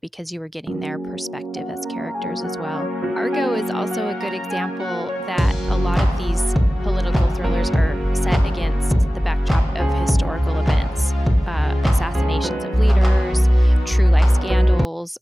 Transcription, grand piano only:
0, 0, Header, 1, 2, 480
1, 0, Start_track
1, 0, Key_signature, 6, "major"
1, 0, Tempo, 588235
1, 552, Time_signature, 4, 2, 24, 8
1, 12118, End_track
2, 0, Start_track
2, 0, Title_t, "Grand piano"
2, 0, Program_c, 0, 0
2, 547, Note_on_c, 0, 54, 71
2, 551, Note_on_c, 0, 61, 63
2, 555, Note_on_c, 0, 70, 78
2, 2437, Note_off_c, 0, 54, 0
2, 2439, Note_off_c, 0, 61, 0
2, 2441, Note_off_c, 0, 70, 0
2, 2467, Note_on_c, 0, 54, 73
2, 2472, Note_on_c, 0, 61, 66
2, 2476, Note_on_c, 0, 66, 79
2, 4117, Note_off_c, 0, 54, 0
2, 4119, Note_off_c, 0, 61, 0
2, 4121, Note_off_c, 0, 66, 0
2, 4389, Note_on_c, 0, 54, 82
2, 4391, Note_on_c, 0, 61, 76
2, 4393, Note_on_c, 0, 70, 89
2, 5133, Note_off_c, 0, 54, 0
2, 5134, Note_off_c, 0, 61, 0
2, 5135, Note_off_c, 0, 70, 0
2, 6069, Note_on_c, 0, 54, 89
2, 6071, Note_on_c, 0, 61, 77
2, 6073, Note_on_c, 0, 70, 95
2, 6256, Note_off_c, 0, 54, 0
2, 6257, Note_off_c, 0, 61, 0
2, 6258, Note_off_c, 0, 70, 0
2, 6310, Note_on_c, 0, 54, 83
2, 6312, Note_on_c, 0, 61, 74
2, 6314, Note_on_c, 0, 70, 88
2, 7053, Note_off_c, 0, 54, 0
2, 7054, Note_off_c, 0, 61, 0
2, 7055, Note_off_c, 0, 70, 0
2, 7990, Note_on_c, 0, 53, 90
2, 7991, Note_on_c, 0, 61, 79
2, 7994, Note_on_c, 0, 68, 101
2, 8759, Note_off_c, 0, 53, 0
2, 8759, Note_off_c, 0, 61, 0
2, 8761, Note_off_c, 0, 68, 0
2, 9910, Note_on_c, 0, 53, 83
2, 9912, Note_on_c, 0, 61, 80
2, 9914, Note_on_c, 0, 68, 98
2, 10096, Note_off_c, 0, 53, 0
2, 10097, Note_off_c, 0, 61, 0
2, 10098, Note_off_c, 0, 68, 0
2, 10149, Note_on_c, 0, 54, 84
2, 10151, Note_on_c, 0, 63, 78
2, 10153, Note_on_c, 0, 71, 92
2, 10893, Note_off_c, 0, 54, 0
2, 10894, Note_off_c, 0, 63, 0
2, 10895, Note_off_c, 0, 71, 0
2, 11829, Note_on_c, 0, 54, 84
2, 11831, Note_on_c, 0, 63, 77
2, 11834, Note_on_c, 0, 71, 90
2, 12016, Note_off_c, 0, 54, 0
2, 12017, Note_off_c, 0, 63, 0
2, 12018, Note_off_c, 0, 71, 0
2, 12069, Note_on_c, 0, 54, 82
2, 12071, Note_on_c, 0, 61, 73
2, 12073, Note_on_c, 0, 70, 90
2, 12118, Note_off_c, 0, 54, 0
2, 12118, Note_off_c, 0, 61, 0
2, 12118, Note_off_c, 0, 70, 0
2, 12118, End_track
0, 0, End_of_file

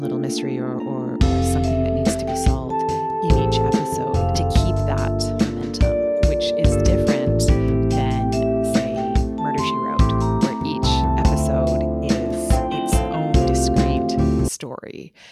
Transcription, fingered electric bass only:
0, 0, Header, 1, 3, 480
1, 0, Start_track
1, 0, Tempo, 836820
1, 695, Time_signature, 4, 2, 24, 8
1, 8310, End_track
2, 0, Start_track
2, 0, Title_t, "Fingered electric bass"
2, 0, Program_c, 0, 33
2, 695, Note_on_c, 0, 29, 103
2, 1512, Note_off_c, 0, 29, 0
2, 1892, Note_on_c, 0, 33, 87
2, 2102, Note_off_c, 0, 33, 0
2, 2372, Note_on_c, 0, 29, 82
2, 2582, Note_off_c, 0, 29, 0
2, 2613, Note_on_c, 0, 31, 101
2, 3431, Note_off_c, 0, 31, 0
2, 3812, Note_on_c, 0, 31, 99
2, 4021, Note_off_c, 0, 31, 0
2, 4171, Note_on_c, 0, 33, 95
2, 4277, Note_off_c, 0, 33, 0
2, 4293, Note_on_c, 0, 33, 104
2, 5231, Note_off_c, 0, 33, 0
2, 5731, Note_on_c, 0, 33, 89
2, 5941, Note_off_c, 0, 33, 0
2, 6212, Note_on_c, 0, 36, 86
2, 6421, Note_off_c, 0, 36, 0
2, 6452, Note_on_c, 0, 38, 90
2, 7270, Note_off_c, 0, 38, 0
2, 7653, Note_on_c, 0, 36, 90
2, 7861, Note_off_c, 0, 36, 0
2, 7892, Note_on_c, 0, 36, 93
2, 7997, Note_off_c, 0, 36, 0
2, 8131, Note_on_c, 0, 38, 81
2, 8236, Note_off_c, 0, 38, 0
2, 8255, Note_on_c, 0, 36, 78
2, 8310, Note_off_c, 0, 36, 0
2, 8310, End_track
3, 0, Start_track
3, 0, Title_t, "Muted fingered electric bass strokes"
3, 4053, Note_on_c, 9, 29, 49
3, 4110, Note_off_c, 9, 29, 0
3, 8310, End_track
0, 0, End_of_file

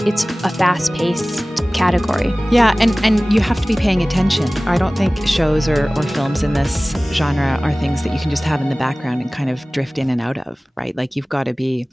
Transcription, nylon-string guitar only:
0, 0, Header, 1, 2, 480
1, 0, Start_track
1, 0, Tempo, 397351
1, 715, Time_signature, 4, 2, 24, 8
1, 14141, End_track
2, 0, Start_track
2, 0, Title_t, "Nylon-string guitar"
2, 0, Program_c, 0, 24
2, 0, Note_on_c, 0, 68, 87
2, 6, Note_on_c, 0, 56, 68
2, 205, Note_off_c, 0, 68, 0
2, 210, Note_off_c, 0, 56, 0
2, 235, Note_on_c, 0, 70, 77
2, 245, Note_on_c, 0, 58, 67
2, 445, Note_off_c, 0, 70, 0
2, 450, Note_off_c, 0, 58, 0
2, 714, Note_on_c, 0, 73, 95
2, 724, Note_on_c, 0, 61, 79
2, 924, Note_off_c, 0, 73, 0
2, 930, Note_off_c, 0, 61, 0
2, 956, Note_on_c, 0, 71, 65
2, 966, Note_on_c, 0, 59, 54
2, 1165, Note_off_c, 0, 71, 0
2, 1170, Note_off_c, 0, 59, 0
2, 1196, Note_on_c, 0, 70, 79
2, 1206, Note_on_c, 0, 58, 71
2, 1405, Note_off_c, 0, 70, 0
2, 1411, Note_off_c, 0, 58, 0
2, 1434, Note_on_c, 0, 68, 78
2, 1445, Note_on_c, 0, 56, 60
2, 1644, Note_off_c, 0, 68, 0
2, 1650, Note_off_c, 0, 56, 0
2, 1674, Note_on_c, 0, 70, 89
2, 1684, Note_on_c, 0, 58, 68
2, 1884, Note_off_c, 0, 70, 0
2, 1890, Note_off_c, 0, 58, 0
2, 1914, Note_on_c, 0, 68, 91
2, 1923, Note_on_c, 0, 56, 70
2, 2124, Note_off_c, 0, 68, 0
2, 2129, Note_off_c, 0, 56, 0
2, 2156, Note_on_c, 0, 70, 80
2, 2165, Note_on_c, 0, 58, 61
2, 2365, Note_off_c, 0, 70, 0
2, 2370, Note_off_c, 0, 58, 0
2, 2397, Note_on_c, 0, 68, 77
2, 2407, Note_on_c, 0, 56, 59
2, 2606, Note_off_c, 0, 68, 0
2, 2611, Note_off_c, 0, 56, 0
2, 2636, Note_on_c, 0, 71, 100
2, 2645, Note_on_c, 0, 59, 78
2, 2845, Note_off_c, 0, 71, 0
2, 2850, Note_off_c, 0, 59, 0
2, 2876, Note_on_c, 0, 70, 75
2, 2885, Note_on_c, 0, 58, 55
2, 3085, Note_off_c, 0, 70, 0
2, 3090, Note_off_c, 0, 58, 0
2, 3114, Note_on_c, 0, 68, 87
2, 3124, Note_on_c, 0, 56, 74
2, 3324, Note_off_c, 0, 68, 0
2, 3329, Note_off_c, 0, 56, 0
2, 3353, Note_on_c, 0, 66, 75
2, 3363, Note_on_c, 0, 54, 56
2, 3805, Note_off_c, 0, 66, 0
2, 3810, Note_off_c, 0, 54, 0
2, 3835, Note_on_c, 0, 68, 97
2, 3845, Note_on_c, 0, 56, 73
2, 4045, Note_off_c, 0, 68, 0
2, 4050, Note_off_c, 0, 56, 0
2, 4074, Note_on_c, 0, 70, 78
2, 4084, Note_on_c, 0, 58, 60
2, 4284, Note_off_c, 0, 70, 0
2, 4289, Note_off_c, 0, 58, 0
2, 4554, Note_on_c, 0, 73, 98
2, 4564, Note_on_c, 0, 61, 83
2, 4764, Note_off_c, 0, 73, 0
2, 4770, Note_off_c, 0, 61, 0
2, 4794, Note_on_c, 0, 71, 66
2, 4804, Note_on_c, 0, 59, 56
2, 5004, Note_off_c, 0, 71, 0
2, 5009, Note_off_c, 0, 59, 0
2, 5036, Note_on_c, 0, 70, 81
2, 5046, Note_on_c, 0, 58, 70
2, 5245, Note_off_c, 0, 70, 0
2, 5251, Note_off_c, 0, 58, 0
2, 5275, Note_on_c, 0, 68, 79
2, 5285, Note_on_c, 0, 56, 56
2, 5485, Note_off_c, 0, 68, 0
2, 5490, Note_off_c, 0, 56, 0
2, 5515, Note_on_c, 0, 70, 76
2, 5524, Note_on_c, 0, 58, 64
2, 5724, Note_off_c, 0, 70, 0
2, 5730, Note_off_c, 0, 58, 0
2, 5755, Note_on_c, 0, 68, 93
2, 5764, Note_on_c, 0, 56, 61
2, 5964, Note_off_c, 0, 68, 0
2, 5969, Note_off_c, 0, 56, 0
2, 5993, Note_on_c, 0, 70, 77
2, 6003, Note_on_c, 0, 58, 62
2, 6204, Note_off_c, 0, 70, 0
2, 6209, Note_off_c, 0, 58, 0
2, 6236, Note_on_c, 0, 68, 81
2, 6245, Note_on_c, 0, 56, 57
2, 6445, Note_off_c, 0, 68, 0
2, 6450, Note_off_c, 0, 56, 0
2, 6476, Note_on_c, 0, 71, 104
2, 6486, Note_on_c, 0, 59, 88
2, 6685, Note_off_c, 0, 71, 0
2, 6691, Note_off_c, 0, 59, 0
2, 6714, Note_on_c, 0, 70, 71
2, 6724, Note_on_c, 0, 58, 57
2, 6924, Note_off_c, 0, 70, 0
2, 6930, Note_off_c, 0, 58, 0
2, 6957, Note_on_c, 0, 68, 92
2, 6966, Note_on_c, 0, 56, 70
2, 7165, Note_off_c, 0, 68, 0
2, 7171, Note_off_c, 0, 56, 0
2, 7197, Note_on_c, 0, 66, 74
2, 7207, Note_on_c, 0, 54, 60
2, 7647, Note_off_c, 0, 66, 0
2, 7652, Note_off_c, 0, 54, 0
2, 7676, Note_on_c, 0, 68, 90
2, 7686, Note_on_c, 0, 56, 71
2, 7885, Note_off_c, 0, 68, 0
2, 7891, Note_off_c, 0, 56, 0
2, 7916, Note_on_c, 0, 70, 77
2, 7926, Note_on_c, 0, 58, 63
2, 8125, Note_off_c, 0, 70, 0
2, 8131, Note_off_c, 0, 58, 0
2, 8397, Note_on_c, 0, 58, 85
2, 9788, Note_off_c, 0, 58, 0
2, 14141, End_track
0, 0, End_of_file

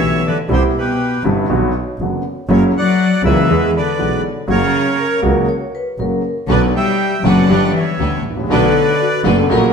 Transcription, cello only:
0, 0, Header, 1, 2, 480
1, 0, Start_track
1, 0, Key_signature, 2, "minor"
1, 0, Tempo, 500000
1, 473, Time_signature, 4, 2, 24, 8
1, 9340, End_track
2, 0, Start_track
2, 0, Title_t, "Cello"
2, 0, Program_c, 0, 42
2, 0, Note_on_c, 0, 52, 69
2, 204, Note_off_c, 0, 52, 0
2, 267, Note_on_c, 0, 50, 57
2, 368, Note_off_c, 0, 50, 0
2, 497, Note_on_c, 0, 48, 65
2, 600, Note_off_c, 0, 48, 0
2, 722, Note_on_c, 0, 47, 55
2, 1166, Note_off_c, 0, 47, 0
2, 2399, Note_on_c, 0, 49, 71
2, 2506, Note_off_c, 0, 49, 0
2, 2636, Note_on_c, 0, 54, 79
2, 3078, Note_off_c, 0, 54, 0
2, 3136, Note_on_c, 0, 52, 80
2, 3569, Note_off_c, 0, 52, 0
2, 3611, Note_on_c, 0, 50, 58
2, 4045, Note_off_c, 0, 50, 0
2, 4320, Note_on_c, 0, 49, 89
2, 4993, Note_off_c, 0, 49, 0
2, 6213, Note_on_c, 0, 50, 65
2, 6326, Note_off_c, 0, 50, 0
2, 6466, Note_on_c, 0, 55, 77
2, 6919, Note_off_c, 0, 55, 0
2, 6925, Note_on_c, 0, 54, 78
2, 7388, Note_off_c, 0, 54, 0
2, 7417, Note_on_c, 0, 52, 59
2, 7873, Note_off_c, 0, 52, 0
2, 8148, Note_on_c, 0, 50, 87
2, 8832, Note_off_c, 0, 50, 0
2, 9340, End_track
0, 0, End_of_file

